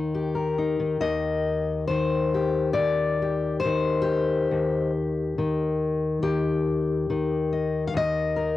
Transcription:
steel-string acoustic guitar
Already playing: D#2 D#3 D#4
0.14 G4
0.35 A#4
0.58 D#4
0.80 D#3
1.01 D#2 D#5
1.88 D#3 C5
2.34 G4
2.73 D5
2.78 D#2
3.22 G4
3.60 C5
3.66 D#3
4.02 G4
4.51 D#2
5.38 D#3
6.22 D#2 G4
7.10 D#3
7.53 D#5
7.87 F5
7.94 D#2 D#5
8.36 A#4

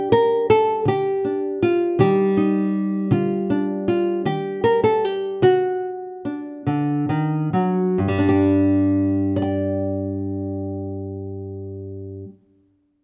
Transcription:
nylon-string guitar
Already playing: C3 G3 G4
0.12 A#4
0.50 A4
0.85 D3 G4
1.25 D4
1.63 F4
1.99 D#3 G3 D#4 G4
2.37 D#4
3.11 D3 F4
3.50 D4
3.88 F4
4.25 D#3 G4
4.64 A#4
4.84 A4
5.05 G4
5.42 D3 F#4
6.25 D4
6.67 D3
7.09 D#3
7.53 F#3
7.98 G2
8.08 G3
8.18 D4
8.29 G4
9.36 D5
9.42 G5

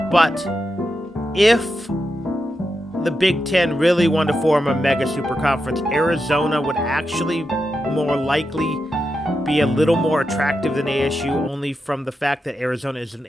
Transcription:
grand piano
Already playing: E5
0.10 E3 A#3 C4 D4
0.34 D5
0.45 G2 B4 F5
0.78 G3 A3 B3 F4
1.15 D2
1.52 G3 A3 B3 F4
1.89 C2 E3
2.25 A#3 C4 D4 E4
2.59 G1
2.94 A#3 C4 D4 E4
3.29 C#2 C#3
3.63 A#3 C#4 E4
3.98 G1 G2
4.27 F#5
4.32 A#3 C#4 E4 G5
4.67 G2 B3 B4 F5
4.90 E5
5.03 G3 A3 B3 F4
5.24 B4 G5
5.36 D2
5.71 G3 A3 B3 F4
5.85 G#5
5.94 D5 A5
6.06 B1
6.30 B5
6.41 A3 B3 D4 G5
6.64 A5
6.76 E2 G#3 D5 G#5
7.12 E3 G#3 C4 D4 C6
7.49 A1 C5 A5
7.73 G5
7.84 G3 A3 C4 E5
8.09 E5
8.22 E1
8.57 G3 A3 C4 C6
8.92 D2 F#5 A5
9.14 G5
9.26 F#3 C4 D4 E4 F#5
9.48 F#5
9.60 A1 A2
9.94 F#3 C4 D4 E4 A5
10.28 G2 B4 F5
10.50 E5
10.63 G3 A3 B3 F4
10.85 G#4 D5
10.99 E2 G#3
11.20 F5
11.28 F#5 G5
11.34 E3 G#3 C4 D4

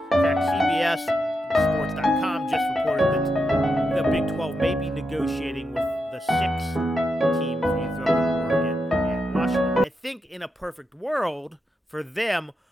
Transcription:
grand piano
Already playing: A4
0.11 F#2 D5
0.23 E5
0.37 F#5
0.48 G#5
0.60 D4 F#5
1.08 E5
1.50 E5
1.55 G#1 D#5
2.04 C4 D#4 G#5
2.53 F#5
2.76 E5
2.87 D#5
2.99 A1 C#3 C#4 F#4 C#5
3.35 D#5
3.49 G#1 C#3 C#4 G#4 E5
3.63 F#5
3.77 E5
3.91 C#5
4.04 G#1 D#3 C4 G#4 D#5
4.60 C#2 C#5
5.19 C#4 G#4
5.76 E5
6.29 E2 F#5
6.75 E3 B3 G#4
6.97 E5
7.21 E3 B3 G#4 C#5
7.63 G#1 B4
8.06 E3 B3 G#4 E5
8.50 E3 B3 G#4 C#5
8.91 B1 D#5
9.35 F#3 B3 F#4
9.54 C#5
9.76 F#3 B3 F#4 B4

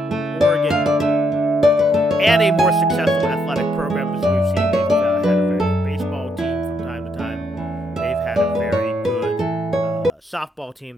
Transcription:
nylon-string guitar
Already playing: C#3 C#4 E4
0.11 A3
0.41 D3 D5
0.70 A3 F5
0.86 D5
1.00 A3 D4 E5
1.32 D4
1.63 A3 D4 D5
1.79 B4
1.94 A3 A4
2.11 C#5
2.27 E3 E5
2.59 G#3 G#5
2.90 G#3 B3 F#5
3.07 C#5
3.23 B3 A4
3.56 G#3 B3 C#5
3.90 G#3
4.23 F#2 D5
4.57 A3 E5
4.73 C#5
4.90 A3 D4 D5
5.23 F#3 B4
5.60 F#2 A4
5.99 B3 D4
6.38 E2 E4
6.79 A3
7.19 A3 C#4
7.57 E3
7.96 E2 E5
8.36 G#3 B3 D5
8.55 B4
8.72 A2 C#5
9.05 B4
9.22 G#4
9.39 E3 A4
9.73 C#5
10.05 B4

